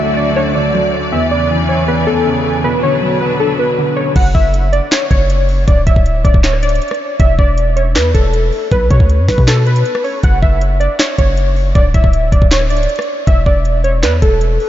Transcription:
Already playing: string section D2 D3 F#4 D5, grand piano D3 F#3 A3, synth keys E5
0.17 synth keys D5
0.36 grand piano D4, synth keys C#5
0.55 grand piano D3, synth keys D5
0.74 grand piano F#3
1.12 grand piano E2, string section E2 E3 G#5, synth keys E5
1.31 grand piano C#3, synth keys D5
1.50 grand piano E3
1.69 synth keys C#5
1.88 grand piano B3, synth keys B4
2.07 grand piano E2, synth keys A4
2.26 grand piano C#3
2.64 grand piano B2, string section B2 F#3 D4 B4, synth keys B4
2.83 grand piano D3, synth keys C#5
3.02 grand piano F#3
3.21 grand piano B3, synth keys B4
3.40 grand piano D4, synth keys A4
3.59 grand piano B2, synth keys B4
3.78 grand piano D3
3.96 synth keys C#5
4.16 808-style bass F#1, synth keys F#5, kick, closed hi-hat, crash
4.34 808-style bass F#1, synth keys E5, kick
4.54 closed hi-hat
4.73 synth keys D5, closed hi-hat
4.92 synth keys C#5, snare, clap, closed hi-hat
5.11 808-style bass F#1, synth keys C#5, kick, closed hi-hat
5.30 closed hi-hat
5.49 open hi-hat
5.67 808-style bass D1, synth keys D5, kick, closed hi-hat
5.87 808-style bass D1, synth keys E5, kick, closed hi-hat
5.96 808-style bass D1, kick
6.06 closed hi-hat
6.24 808-style bass D1, synth keys D5, kick, closed hi-hat
6.34 808-style bass D1, kick
6.44 synth keys C#5, snare, clap, closed hi-hat
6.53 cross-stick
6.63 synth keys D5, closed hi-hat
6.69 closed hi-hat
6.75 closed hi-hat
6.82 closed hi-hat
6.88 cross-stick, closed hi-hat
6.94 closed hi-hat
7.20 808-style bass E1, synth keys E5, kick, closed hi-hat
7.39 808-style bass E1, synth keys D5, kick
7.58 closed hi-hat
7.76 synth keys C#5, closed hi-hat
7.96 808-style bass E2, synth keys B4, snare, clap, closed hi-hat
8.14 808-style bass E1, synth keys A4, kick, closed hi-hat
8.34 closed hi-hat
8.53 open hi-hat
8.71 808-style bass B1, synth keys B4, kick, closed hi-hat
8.91 808-style bass B2, synth keys C#5, kick, closed hi-hat
9.00 808-style bass D2, kick
9.10 closed hi-hat
9.19 808-style bass F#2
9.28 808-style bass B1, synth keys B4, kick, snare, open hi-hat
9.38 808-style bass B2, kick
9.48 synth keys A4, snare, clap, closed hi-hat
9.57 cross-stick
9.67 synth keys B4, closed hi-hat
9.76 closed hi-hat
9.86 closed hi-hat
9.95 cross-stick
10.04 synth keys C#5, open hi-hat
10.23 808-style bass F#1, synth keys F#5, kick, closed hi-hat
10.42 808-style bass F#1, synth keys E5, kick
10.61 closed hi-hat
10.80 synth keys D5, closed hi-hat
10.99 synth keys C#5, snare, clap, closed hi-hat
11.18 808-style bass F#1, synth keys C#5, kick, closed hi-hat
11.37 closed hi-hat
11.56 open hi-hat
11.75 808-style bass D1, synth keys D5, kick, closed hi-hat
11.94 808-style bass D1, synth keys E5, kick, closed hi-hat
12.04 808-style bass D1, kick
12.13 closed hi-hat
12.32 808-style bass D1, synth keys D5, kick, closed hi-hat
12.42 808-style bass D1, kick
12.51 synth keys C#5, snare, clap, closed hi-hat
12.61 cross-stick
12.70 synth keys D5, closed hi-hat
12.77 closed hi-hat
12.83 closed hi-hat
12.89 closed hi-hat
12.96 cross-stick, closed hi-hat
13.02 closed hi-hat
13.27 808-style bass E1, synth keys E5, kick, closed hi-hat
13.46 808-style bass E1, synth keys D5, kick
13.65 closed hi-hat
13.84 synth keys C#5, closed hi-hat
14.03 808-style bass E2, synth keys B4, snare, clap, closed hi-hat
14.22 808-style bass E1, synth keys A4, kick, closed hi-hat
14.41 closed hi-hat
14.60 open hi-hat

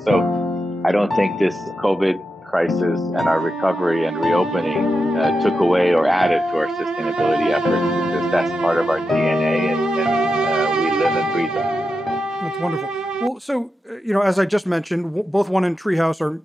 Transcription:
Already playing: upright piano C3 G3 D#4 D5 D#5
0.10 upright piano F3 A3 C4 F5
1.11 upright piano A5
2.67 upright piano F3 A3 C4
3.13 cello C#4
3.19 cello D4, upright piano A#5
4.23 upright piano A5
4.75 upright piano G3 A#3 D4
5.24 upright piano G5
6.21 cello F4, upright piano F5
7.18 upright piano F5
7.65 upright piano F3 A3 C4 C5
9.09 upright piano D#3 G3 A#3 D#5, cello G4
10.06 upright piano F5
11.05 upright piano G5
11.56 upright piano F5
12.07 cello G4, upright piano G5

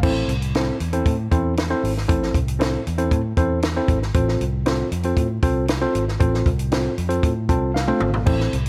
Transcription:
0.03 fingered electric bass A1, tine electric piano A2 C4 E4 A4 C5, kick, crash
0.28 fingered electric bass C2, closed hi-hat
0.42 closed hi-hat
0.55 tine electric piano C4 E4 A4 C5, snare, closed hi-hat
0.80 fingered electric bass E2, closed hi-hat
0.93 tine electric piano C4 E4 A4 C5, closed hi-hat
1.06 fingered electric bass A2, kick, closed hi-hat
1.31 fingered electric bass E2, tine electric piano C4 E4 A4 C5, kick, closed hi-hat
1.57 snare, closed hi-hat
1.70 tine electric piano C4 E4 A4 C5
1.83 fingered electric bass G#1, open hi-hat
1.97 snare
2.08 fingered electric bass A1, tine electric piano A2 C4 E4 A4 C5, kick, closed hi-hat
2.23 snare
2.34 fingered electric bass C2, kick, closed hi-hat
2.48 closed hi-hat
2.59 tine electric piano C4 E4 A4 C5, snare, closed hi-hat
2.87 fingered electric bass E2, closed hi-hat
2.98 tine electric piano C4 E4 A4 C5, closed hi-hat
3.11 fingered electric bass A2, kick, closed hi-hat
3.37 fingered electric bass E2, tine electric piano C4 E4 A4 C5, kick, closed hi-hat
3.63 snare, closed hi-hat
3.76 tine electric piano C4 E4 A4 C5
3.88 fingered electric bass G#1, kick, closed hi-hat
4.02 snare
4.14 fingered electric bass A1, tine electric piano A2 C4 F4 A4 C5, kick, closed hi-hat
4.28 snare
4.41 fingered electric bass C2, closed hi-hat
4.66 tine electric piano C4 F4 A4 C5, snare, closed hi-hat
4.92 fingered electric bass F2, closed hi-hat
5.03 tine electric piano C4 F4 A4 C5, closed hi-hat
5.17 fingered electric bass A2, kick, closed hi-hat
5.43 fingered electric bass C2, tine electric piano C4 F4 A4 C5, kick, closed hi-hat
5.68 snare, closed hi-hat
5.81 tine electric piano C4 F4 A4 C5
5.95 fingered electric bass G#1, closed hi-hat
6.08 snare
6.19 fingered electric bass A1, tine electric piano A2 C4 F4 A4 C5, kick, closed hi-hat
6.34 snare
6.46 fingered electric bass C2, kick, closed hi-hat
6.59 closed hi-hat
6.72 tine electric piano C4 F4 A4 C5, snare, closed hi-hat
6.98 fingered electric bass F2, closed hi-hat
7.09 tine electric piano C4 F4 A4 C5, closed hi-hat
7.23 fingered electric bass A2, kick, closed hi-hat
7.49 fingered electric bass C2, tine electric piano C4 F4 A4 C5 A5, kick, closed hi-hat
7.74 tine electric piano F5, snare
7.88 tine electric piano C4 F4 A4 C5, high tom
8.00 fingered electric bass G#1, mid tom
8.14 floor tom
8.26 fingered electric bass A1, tine electric piano A2 C4 E4 A4 C5, kick, crash
8.40 snare
8.53 fingered electric bass C2, closed hi-hat
8.66 closed hi-hat

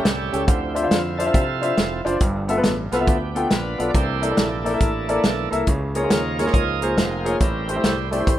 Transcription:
Already playing: grand piano A2, tonewheel organ G3 G4
0.03 fingered electric bass C2, tonewheel organ C#4 E4 A4, snare, closed hi-hat
0.32 fingered electric bass C#2, grand piano C#4 G4 A4 G5, closed hi-hat
0.47 fingered electric bass D2, grand piano D3, tonewheel organ F3 C4 E4 G4, kick, closed hi-hat
0.75 grand piano D4 F4 C5 E5, closed hi-hat
0.83 grand piano D4 F4 C5 F5
0.90 fingered electric bass F2, tonewheel organ F4, snare, closed hi-hat
1.18 tonewheel organ C4 F4 A4, grand piano D4 F4 C5 E5, closed hi-hat
1.26 grand piano D4 F4 C5 E5
1.34 fingered electric bass C3, kick, closed hi-hat
1.62 grand piano D4 F4 C5 E5, closed hi-hat
1.78 fingered electric bass F1, snare, closed hi-hat
2.05 fingered electric bass F#1, grand piano D4 F4 C5 D5, closed hi-hat
2.20 fingered electric bass G1, grand piano G2, kick, closed hi-hat
2.48 grand piano B3 F4 A4 E5, closed hi-hat
2.57 grand piano B3 F4 A4 B4
2.64 fingered electric bass A1, snare, closed hi-hat
2.92 fingered electric bass C2, tonewheel organ F3 A3 B3 E4 F4, grand piano B3 F4 A4 B4, snare, closed hi-hat
3.00 grand piano B3 F4 A4 E5
3.07 fingered electric bass D2, tonewheel organ B3 D4 G4, kick, closed hi-hat
3.35 grand piano B3 F4 A4 G5, closed hi-hat
3.51 fingered electric bass A#1, tonewheel organ D4 F4 B4, snare, closed hi-hat
3.79 fingered electric bass B1, grand piano B3 F4 A4 D5, closed hi-hat
3.90 grand piano C3, tonewheel organ D5
3.94 fingered electric bass C2, tonewheel organ E3 A3 A#3 D4 E4 G4 C5, kick, closed hi-hat
4.22 grand piano A#3 E4 A4 D5, closed hi-hat
4.30 grand piano A#3 E4 A4 D5
4.37 fingered electric bass A#1, tonewheel organ D4 E4 A4, snare, closed hi-hat
4.64 grand piano A#3 E4 A4 D5, closed hi-hat
4.73 grand piano A#3 E4 A4 E5
4.80 fingered electric bass A1, kick, closed hi-hat
5.08 grand piano A#3 E4 A4 D5, closed hi-hat
5.24 fingered electric bass B1, snare, closed hi-hat
5.51 fingered electric bass C2, grand piano A#3 E4 A4 E5, closed hi-hat
5.67 fingered electric bass C#2, grand piano C#3, kick, closed hi-hat
5.95 tonewheel organ F3 A#3 D#4 A#4, grand piano A#3 F4 G#4 C#5, closed hi-hat
6.03 grand piano A#3 F4 G#4 C#5
6.10 fingered electric bass D#2, tonewheel organ F4 A#4 C#5, snare, closed hi-hat
6.39 grand piano A#3 F4 G#4 C#5, snare, closed hi-hat
6.46 grand piano A#3 F4 G#4 C#5, snare
6.53 fingered electric bass C#2, tonewheel organ G#4 A#4 D#5, kick, closed hi-hat
6.82 grand piano A#3 F4 G#4 C5, tonewheel organ C#5, closed hi-hat
6.94 fingered electric bass F1, tonewheel organ C#5, snare, closed hi-hat
6.99 tonewheel organ F4 G#4 C5
7.24 grand piano A#3 F4 G#4 C#5, closed hi-hat
7.40 fingered electric bass A1, grand piano A2, tonewheel organ G3 C4 E4 G4 A#4, kick, closed hi-hat
7.69 grand piano A3 E4 G4 C5, closed hi-hat
7.75 grand piano A3 E4 G4 C5
7.84 fingered electric bass C2, tonewheel organ A4, snare, closed hi-hat
8.11 grand piano A3 E4 G4 D5, tonewheel organ E4 G4 C5, closed hi-hat
8.19 grand piano A3 E4 G4 C5
8.26 fingered electric bass A1, tonewheel organ G3 C4 E4, kick, closed hi-hat

